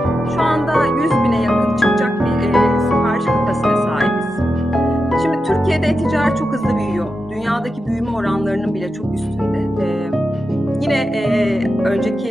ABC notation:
X:1
M:3/4
L:1/8
Q:1/4=162
K:C#m
V:1 name="Grand piano"
z2 [Bgb]2 [cc']2 | [^Bg^b]2 [dbd']2 [gd'g']2 | z2 [Bgb]2 [cgc']2 | [^Bg^b]2 [dbd']2 [gd'g']2 |
z2 [Geg]2 [Bgb]2 | [Afa]3 [Bb] [cc']2 | [^Bg^b]6- | [^Bg^b]4- [Bgb] z |
z2 A2 G2 | d3 c e2 | d3 c ^B2 |]
V:2 name="Grand piano" clef=bass
[E,,,E,,]2 [B,G]2 [E,B,G]2 | [D,,,D,,]2 [G,G]2 [F,G,G]2 | [E,,,E,,]2 [G,G]2 [E,G,G]2 | [D,,,D,,]2 [G,G]2 [F,G,G]2 |
[E,,,E,,]2 C2 [E,CG]2 | [F,,,F,,]2 [A,D]2 [D,A,D]2 | [G,,,G,,]2 [G,D]2 [D,G,D]2 | [D,,,D,,]2 [D,G,D]2 [D,G,D]2 |
[C,,,C,,]2 [E,G,C]2 [E,G,C]2 | [C,,,C,,]2 [E,G,C]2 [E,G,C]2 | [D,,,D,,]2 [F,G,^B,]2 [F,G,B,]2 |]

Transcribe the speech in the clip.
Şu anda 100 bine yakın çıkacak bir e, sipariş kapasitesine sahibiz. Şimdi Türkiye'de e-ticaret çok hızlı büyüyor. Dünyadaki büyüme oranlarının bile çok üstünde. E, yine e, önceki